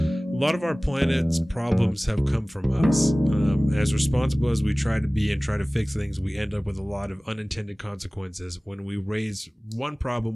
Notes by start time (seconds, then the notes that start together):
Already playing: F#3 A#3 C#4 C#5
1.02 E2
1.72 F#2
1.91 muted fingered electric bass stroke
2.17 C#2
2.64 C2
2.79 E3 G#3
2.83 C#2 A#3 C#4
2.89 D#4